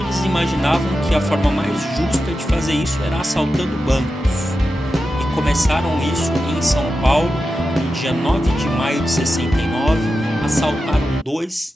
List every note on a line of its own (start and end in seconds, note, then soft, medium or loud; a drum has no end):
0.00 0.35 C3 medium
0.00 0.35 G3 medium
0.00 0.06 B4 loud
0.00 open hi-hat medium
0.05 0.53 C2 medium
0.05 0.37 A4 loud
0.36 0.69 C3 medium
0.36 0.69 G3 medium
0.41 0.57 A4 medium
0.56 1.09 C2 medium
0.56 0.92 E4 medium
0.56 snare soft
0.74 1.06 C3 medium
0.74 1.06 A3 medium
0.74 snare loud
0.74 open hi-hat medium
0.93 1.27 D4 medium
1.08 1.42 G2 loud
1.08 1.40 C3 medium
1.08 1.40 A3 medium
1.08 kick medium
1.29 1.44 E4 medium
1.42 1.77 G2 medium
1.42 1.75 C3 medium
1.42 1.75 A#3 loud
1.42 2.13 E4 medium
1.42 kick loud
1.42 open hi-hat medium
1.78 2.10 C3 medium
1.78 2.10 A#3 medium
1.97 2.30 C2 medium
2.13 2.45 C3 medium
2.13 2.45 A3 medium
2.13 snare loud
2.13 open hi-hat medium
2.48 2.82 D2 medium
2.48 2.81 D3 medium
2.48 2.81 A3 medium
2.48 kick loud
2.83 3.17 C2 loud
2.83 3.16 D3 medium
2.83 3.17 A3 medium
2.83 open hi-hat medium
3.19 3.51 D3 medium
3.19 3.51 A3 medium
3.36 3.86 D2 medium
3.54 3.86 D3 medium
3.54 3.86 B3 medium
3.54 snare loud
3.54 open hi-hat soft
3.88 4.06 D2 loud
3.88 4.21 D3 medium
3.88 4.21 B3 medium
3.88 kick medium
4.23 4.74 F#2 loud
4.23 4.56 D3 medium
4.23 4.56 C4 loud
4.23 kick loud
4.23 open hi-hat medium
4.59 4.91 D3 medium
4.59 4.92 C4 medium
4.59 kick medium
4.76 4.93 C2 medium
4.94 5.10 B1 medium
4.94 5.27 D3 medium
4.94 5.27 B3 medium
4.94 5.69 B4 loud
4.94 snare loud
4.94 open hi-hat medium
5.12 5.28 C2 medium
5.30 5.46 D2 medium
5.30 5.62 D3 medium
5.30 5.62 B3 medium
5.47 5.63 E2 medium
5.47 kick medium
5.65 5.97 E2 medium
5.65 6.15 E2 loud
5.65 6.00 E2 medium
5.65 6.01 B2 medium
5.65 5.97 B2 medium
5.65 6.01 E3 medium
5.65 6.00 G3 medium
5.65 6.00 B3 medium
5.65 5.99 E4 medium
5.65 kick loud
5.65 open hi-hat medium
5.69 5.99 A4 loud
6.00 6.32 E2 medium
6.00 6.33 B2 medium
6.00 6.34 E3 soft
6.00 6.35 G3 soft
6.00 6.36 B3 medium
6.00 6.36 E4 medium
6.00 6.18 A4 medium
6.17 6.71 E2 medium
6.17 6.54 E4 medium
6.35 6.67 E2 medium
6.35 6.67 C#3 medium
6.35 6.71 E3 medium
6.35 6.71 G3 medium
6.35 6.71 B3 medium
6.35 snare loud
6.35 open hi-hat medium
6.55 6.88 D4 medium
6.70 7.04 B1 loud
6.70 7.02 E2 medium
6.70 7.02 C#3 medium
6.70 7.78 G3 medium
6.70 7.77 B3 medium
6.70 7.79 E4 medium
6.70 kick medium
6.74 7.77 E3 soft
6.90 7.06 E4 medium
7.05 7.39 B1 medium
7.05 7.37 E2 medium
7.05 7.38 D3 loud
7.05 7.75 E4 loud
7.05 kick loud
7.05 open hi-hat medium
7.40 7.73 E2 medium
7.40 7.73 D3 medium
7.40 7.75 E3 medium
7.40 7.76 G3 medium
7.40 7.75 B3 medium
7.40 7.78 E4 medium
7.59 7.92 E2 medium
7.75 8.08 E2 medium
7.75 8.08 C#3 medium
7.75 8.12 E3 medium
7.75 8.12 G3 medium
7.75 8.11 B3 medium
7.75 8.48 E4 medium
7.75 snare loud
7.75 open hi-hat medium
8.11 8.43 E2 medium
8.11 8.44 C#3 medium
8.11 8.44 E3 medium
8.11 8.46 E3 medium
8.11 8.46 G3 medium
8.11 8.47 B3 medium
8.11 8.47 E4 medium
8.29 kick medium
8.45 8.79 D2 loud
8.45 8.78 E2 medium
8.45 8.82 E2 medium
8.45 8.78 B2 medium
8.45 8.82 B2 medium
8.45 8.82 E3 medium
8.45 8.82 G3 medium
8.45 8.82 B3 medium
8.45 8.81 E4 medium
8.45 kick loud
8.45 open hi-hat medium
8.50 8.67 B4 loud
8.67 8.83 D5 medium
8.82 9.14 E2 medium
8.82 9.14 B2 medium
8.82 9.15 E3 soft
8.82 9.16 G3 soft
8.82 9.17 B3 medium
8.82 9.17 E4 medium
8.82 9.01 E5 medium
8.99 9.49 E2 medium
8.99 snare soft
9.04 9.36 A5 medium
9.16 9.48 E2 medium
9.16 9.49 C#3 loud
9.16 9.52 E3 medium
9.16 9.52 G3 medium
9.16 9.52 B3 medium
9.16 9.51 E4 medium
9.16 snare loud
9.16 open hi-hat medium
9.38 9.53 B5 medium
9.52 9.69 E2 loud
9.52 9.84 E2 medium
9.52 9.84 C#3 medium
9.52 10.55 E3 soft
9.52 10.57 G3 soft
9.52 10.58 B3 medium
9.52 10.58 E4 medium
9.52 10.90 G5 loud
9.52 kick medium
9.87 10.19 E2 medium
9.87 10.37 A2 loud
9.87 10.19 D3 loud
9.87 kick loud
9.87 open hi-hat medium
10.22 10.54 E2 medium
10.22 10.54 D3 medium
10.22 10.56 E3 medium
10.22 10.57 G3 medium
10.22 10.56 B3 medium
10.22 10.55 E4 medium
10.41 10.74 D2 medium
10.57 10.90 E2 medium
10.57 10.90 C#3 medium
10.57 10.92 E3 medium
10.57 10.93 G3 medium
10.57 10.93 B3 medium
10.57 10.91 E4 medium
10.57 snare loud
10.57 open hi-hat medium
10.92 11.22 C2 medium
10.92 11.22 C3 medium
10.92 11.22 G3 medium
10.92 11.22 G3 soft
10.92 11.22 C4 medium
10.92 11.22 E4 medium
10.92 kick loud